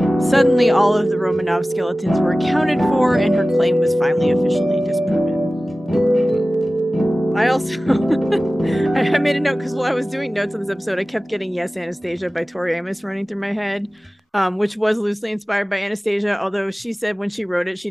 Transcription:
Already playing: E3 A4
0.00 G3 B3 D4 F#4
0.33 E3 G3 B3 B4
0.37 D4 F4
0.46 F#4
0.71 A4
2.06 E3 G3 B3 E5
2.11 D4 F#4
2.44 F#5
2.76 E3 G3 B3 A5
2.81 D4 G4
3.11 E3 G3 B3 D5
3.15 D4 F#4
3.49 B4
4.17 E3 F#3 B3
4.22 G3 D4 F#4
4.55 D5
4.89 D5
5.07 E3 G3 B3
5.12 D4 E4
5.88 E3 G3 A3
5.93 C4 G4 B4
6.29 A4
6.93 E3 G3 A3
6.98 C4 F#4
7.86 E3 G3 A3
7.90 C4 G4
8.02 C5 E5
8.21 A4 C5
8.36 F#4 A4
8.59 E3 E4 G4
8.66 G3
8.72 B3 G4
8.79 D4
8.86 F#5

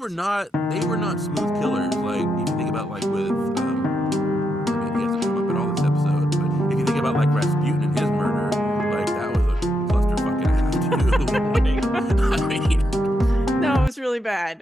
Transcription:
0.54 D#3
0.81 F3, closed hi-hat
1.37 G#3, closed hi-hat
1.64 C4
1.91 G#3, closed hi-hat
2.19 F3
2.47 D#3, closed hi-hat
3.02 G3, closed hi-hat
3.30 A#3
3.57 C4, closed hi-hat
3.84 D#3
4.12 G3, closed hi-hat
4.67 A#3, closed hi-hat
4.95 A#3
5.22 G3, closed hi-hat
5.50 F3
5.77 D3, closed hi-hat
6.32 F3, closed hi-hat
6.60 G3
6.87 A#3, closed hi-hat
7.15 D3
7.42 F3, closed hi-hat
7.97 G#3, closed hi-hat
8.25 A#3
8.52 G#3, closed hi-hat
8.80 G#4
9.07 F4, closed hi-hat
9.35 kick
9.62 F3, closed hi-hat
9.90 G#3, kick
10.17 C4, closed hi-hat
10.45 D#3, kick
10.72 F3, closed hi-hat
11.00 kick
11.28 G#3, closed hi-hat
11.55 C4, kick
11.82 A#3, closed hi-hat
12.10 G3, kick
12.37 D#3, closed hi-hat
12.65 kick
12.93 G3, closed hi-hat
13.20 A#3, kick
13.47 C4, closed hi-hat
13.75 D3, kick

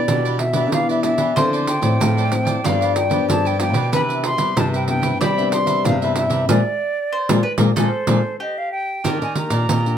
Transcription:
Already playing: B4 D5
0.08 B2 E3 B3 D4 E4 G4 B4 D5, pandeiro
0.25 G4 B4 D5, pandeiro
0.39 E5, muted cavaquinho stroke, pandeiro
0.53 B3 D4 G4 B4 D5, pandeiro
0.72 B2 E3 F5, pandeiro
0.89 G4 B4 D5 E5, pandeiro
1.03 B3 D4 E4 G4 B4 D5 E5, pandeiro
1.18 E3 G4 B4 D5, pandeiro
1.36 D3 F3 C4 E4 F4 A4 C5 D5, pandeiro
1.53 A4 C5 D5, pandeiro
1.67 G5, pandeiro
1.81 A2 F3 C4 E4 A4 C5 D5, pandeiro
2.00 A2 F4 A4 C5 D5, pandeiro
2.17 A4 C5 D5, pandeiro
2.31 F3 C4 E4, muted cavaquinho stroke, pandeiro
2.45 A4 C5 D5, pandeiro
2.64 G2 F3 B3 D4 F4 G4 B4 D5 F5, pandeiro
2.81 G4 B4 D5, pandeiro
2.95 G5, muted cavaquinho stroke, pandeiro
3.10 F3 B3 D4 G4 B4 D5, pandeiro
3.29 G2 D3 A5, pandeiro
3.45 G4 B4 D5 G5, pandeiro
3.59 F3 B3 D4 F4 G4 B4 D5 G5, pandeiro
3.73 B2 G4 B4 D5, pandeiro
3.92 C3 E3 B3 D4 E4 B4 C5 E5 B5, pandeiro
4.09 B4 E5, pandeiro
4.24 C6, pandeiro
4.37 G3 B4 C5 E5, pandeiro
4.56 G2 C3 E3 B3 D4 E4 B4 C5 E5 A5, pandeiro
4.73 B4 C5 E5 G5, pandeiro
4.87 E3 B3 D4 G5, muted cavaquinho stroke, pandeiro
5.02 B4 C5 E5, pandeiro
5.20 C3 G3 E4 B4 C5 D5 E5 B5, pandeiro
5.38 E3 B3 D4 B4 C5 E5, pandeiro
5.52 C6, muted cavaquinho stroke, pandeiro
5.66 B4 C5 E5, pandeiro
5.85 G2 C3 E3 B3 D4 F5, pandeiro
6.02 E3 B3 D4 B4 C5 E5, pandeiro
6.15 E4 B4 C5 E5, pandeiro
6.30 C3 B4 C5 E5, pandeiro
6.49 A#2 F3 G#3 A#3 G#4 A#4 D5, pandeiro
7.12 C5
7.29 A#2 F3 G#3 A#3 G#4 A#4 D5, pandeiro
7.43 B4
7.58 A#2 F3 G#3 A#3 G#4 A#4 D5, pandeiro
7.76 A#2 F3 G#3 A#3 G#4 A4 A#4 C5 D5, pandeiro
8.07 A#2 F3 G#3 A#3 G#4 A#4 D5, pandeiro
8.40 G4 D#5
8.58 F5
8.72 G5
9.04 D#3 A#3 D4 G4 A#4 D5 D#5, pandeiro
9.21 D#3 G4 D5 D#5 G#5, pandeiro
9.35 A#3 D4 G4 A#5, muted cavaquinho stroke, pandeiro
9.50 A#2 G4 D5 D#5, pandeiro
9.69 A#2 G4 D5 D#5, pandeiro
9.86 A#3 D4 G4, pandeiro

